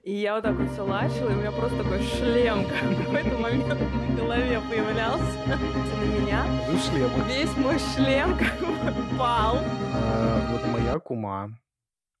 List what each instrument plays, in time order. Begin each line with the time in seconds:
0.44 double bass section C2, cello section C3, viola section A#3 F4, violin section A#4 D5
0.59 cello section C3, viola section A#3 D4
0.87 cello section C3, viola section A#3 F4
1.00 double bass section C2, cello section C3, viola section A#3 D4
1.14 cello section C3, viola section A#3
1.28 double bass section C2, cello section C3, viola section A#3 F4
1.56 double bass section C2, cello section C3, viola section A#3
1.70 cello section C3, viola section A#3 F4
1.84 double bass section C2, cello section C3, viola section A#3 D4
1.98 cello section C3, viola section A#3
2.12 double bass section C2, cello section C3, viola section A#3 F4
2.25 cello section C3, viola section A#3 D4
2.39 double bass section C2, cello section C3, viola section A#3 F4
2.53 cello section C3, viola section A#3 D4
2.81 cello section C3, viola section A#3 F4
2.95 double bass section C2, cello section C3, viola section A#3 D4
3.09 cello section C3, viola section A#3
3.23 double bass section C2, cello section C3, viola section A#3 F4
3.51 double bass section C2, cello section C3, viola section A#3
3.65 cello section C3, viola section A#3 F4
3.79 double bass section C2, cello section C3, viola section A#3 D4
3.93 cello section C3, viola section A#3
4.06 double bass section C2, cello section C3, viola section A#3 F4
4.20 cello section C3, viola section A#3 D4
4.34 double bass section C2, cello section C3, viola section C4 D#4, violin section G#4 D#5
4.48 cello section C3, viola section C4
4.77 cello section C3, viola section C4 D#4
4.90 double bass section C2, cello section C3, viola section C4
5.05 cello section C3, viola section G#3 C4
5.18 double bass section C2, cello section C3, viola section C4 D#4
5.46 double bass section C2, cello section C3, viola section G#3 C4
5.60 cello section C3, viola section C4 D#4
5.74 double bass section C2, cello section C3, viola section C4
5.88 cello section C3, viola section G#3 C4
6.02 double bass section C2, cello section C3, viola section C4 D#4
6.16 cello section C3, viola section C4
6.30 double bass section C2, cello section C3, viola section C4 D#4
6.44 cello section C3, viola section C4
6.72 cello section C3, viola section C4 D#4
6.85 double bass section C2, cello section C3, viola section C4
7.00 cello section C3, viola section G#3 C4
7.14 double bass section C2, cello section C3, viola section C4 D#4
7.42 double bass section C2, cello section C3, viola section G#3 C4
7.56 cello section C3, viola section C4 D#4
7.70 double bass section C2, cello section C3, viola section C4
7.84 cello section C3, viola section G#3 C4
7.97 double bass section C2, cello section C3, viola section C4 D#4
8.13 cello section C3, viola section C4
8.25 double bass section C2, cello section C3, viola section A#3 D#4, violin section D#5
8.40 cello section C3, viola section A#3
8.67 cello section C3, viola section A#3 D#4
8.81 double bass section C2, cello section C3, viola section A#3
8.95 cello section C3, viola section G3 A#3
9.09 double bass section C2, cello section C3, viola section A#3 D#4
9.37 double bass section C2, cello section C3, viola section G3 A#3, violin section G4
9.51 cello section C3, viola section A#3 D#4
9.65 double bass section C2, cello section C3, viola section A#3
9.79 cello section C3, viola section G3 A#3
9.93 double bass section C2, cello section C3, viola section A#3 D#4
10.07 cello section C3, viola section A#3
10.21 double bass section C2, cello section C3, viola section A#3 D#4
10.35 cello section C3, viola section A#3
10.63 cello section C3, viola section A#3 D#4
10.77 double bass section C2, cello section C3, viola section A#3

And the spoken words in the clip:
И я вот так вот все лачила, и у меня просто такой шлем в какой-то момент на голове появлялся. На меня. Вы в шлемах. Весь мой шлем как бы пал. А, вот моя кума